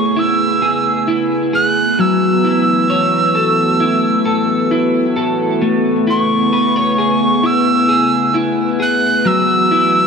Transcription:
Already playing: C#3 A3 B3 E4 G#4 B4 C#5 C#6
0.16 E4 E6
0.62 G#4
1.08 E4
1.53 G#4 F#6
1.99 E3 F#3 F#4 E6
2.44 E4
2.90 C#5
3.35 A4
3.80 E4
4.25 A4
4.71 E4
5.16 A4
5.62 C#3 A3
6.07 E4 C#6
6.53 B4
6.76 C#5
6.98 G#4
7.43 E4 E6
7.89 G#4
8.34 E4
8.80 G#4 F#6
9.25 E3 F#3 F#4 E6
9.71 E4

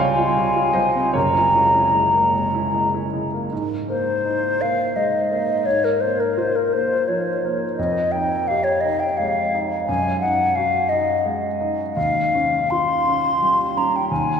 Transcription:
Already playing: C#2 C4 F4 D#5 G5 G#5
0.00 G3 C#5 F5 G#5
0.18 F4
0.37 G3
0.56 F4
0.73 G3 C5 D#5
0.96 C4
1.13 F#1 F#2 A#4 C#5 A#5
1.35 E4
1.55 G#3
1.75 E4
1.94 G#3
2.14 A#3
2.34 G#3
2.55 E4
2.74 G#3
2.94 E4
3.14 G#3
3.34 A#3
3.53 G#2
3.89 A#3 C5
4.26 D#4
4.61 A#3 F5
4.96 G#3 D#5
5.31 A#3
5.66 G#2 C#5
5.84 A#4
6.01 A#3 C5
6.20 A#4
6.38 F4 C5
6.56 A#4
6.73 A#3 C5
7.08 F3 C#5
7.44 A#3
7.77 F2 D#5
8.12 D#4 G5
8.48 G4 F5
8.64 C#5
8.81 D#5
8.85 D#4
9.00 G5
9.17 G#3 F5
9.54 D#4
9.87 F#2 G#5
10.20 D#4 F#5
10.55 F#4 F5
10.89 D#4 D#5
11.26 G#3
11.60 D#4
11.95 D#2 F5
12.35 C#4
12.70 F4 C6
13.08 C#4
13.42 G3
13.76 C#4 A#5
13.96 G5
14.10 D#2 G#5

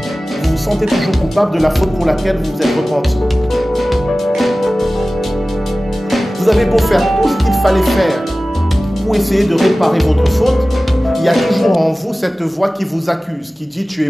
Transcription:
Already playing: E3 G3 A3 D4 G4 A4 E5 F#5
0.02 snare, closed hi-hat, shaker
0.26 snare, closed hi-hat, shaker
0.44 F#1, kick, closed hi-hat, shaker
0.71 closed hi-hat, shaker
0.88 E1, finger snap, snare, closed hi-hat, shaker
0.92 finger snap
1.14 E1, kick, closed hi-hat, shaker
1.31 closed hi-hat, shaker
1.58 D#1, closed hi-hat, shaker
1.75 E1 E3 G3 A3 D4 F#4 A4 F#5, kick, closed hi-hat, shaker
2.00 closed hi-hat, shaker
2.18 closed hi-hat, shaker
2.44 closed hi-hat, shaker
2.62 F#4, finger snap, snare, closed hi-hat, shaker
2.65 finger snap
2.87 closed hi-hat, shaker
3.04 B1 G3 A3 D4 F#4, kick, closed hi-hat
3.21 A4
3.30 kick, closed hi-hat, shaker
3.50 A1 B4, snare, closed hi-hat, shaker
3.74 snare, closed hi-hat, shaker
3.79 B4
3.92 G1, kick, closed hi-hat, shaker
4.08 D5
4.19 closed hi-hat, shaker
4.35 B4, finger snap, closed hi-hat, shaker
4.40 finger snap, snare
4.63 A4 B4, closed hi-hat, shaker
4.79 D#1, open hi-hat, shaker
4.95 G4
5.06 closed hi-hat, shaker
5.23 E1, closed hi-hat, shaker
5.49 closed hi-hat, shaker
5.66 closed hi-hat, shaker
5.93 closed hi-hat, shaker
6.10 finger snap, snare, closed hi-hat, shaker
6.13 finger snap
6.35 closed hi-hat, shaker
6.52 E1 G3 A3 D4 F#4, kick, closed hi-hat
6.78 E4, kick, closed hi-hat, shaker
6.98 G4, snare, closed hi-hat, shaker
7.21 snare, closed hi-hat, shaker
7.26 A4
7.40 B1 G4, kick, closed hi-hat, shaker
7.66 E4, closed hi-hat, shaker
7.83 finger snap, closed hi-hat, shaker
7.87 finger snap, snare
8.10 closed hi-hat, shaker
8.27 A1, closed hi-hat, shaker
8.53 E2, closed hi-hat, shaker
8.71 A1 C3 G3 A3 B3 C4 D4, kick, closed hi-hat, shaker
8.96 closed hi-hat, shaker
9.13 closed hi-hat, shaker
9.40 closed hi-hat, shaker
9.58 A4, finger snap, snare, closed hi-hat, shaker
9.61 finger snap
9.83 closed hi-hat, shaker
10.00 D2, kick, closed hi-hat
10.17 B4
10.26 kick, closed hi-hat, shaker
10.46 C2 G3 B3 C4 D4 C5, closed hi-hat, shaker
10.70 snare, closed hi-hat, shaker
10.76 C5
10.88 B1, kick, closed hi-hat, shaker
11.05 E5
11.14 closed hi-hat, shaker
11.31 B4, finger snap, snare, closed hi-hat, shaker
11.36 finger snap
11.58 closed hi-hat, shaker
11.63 D5

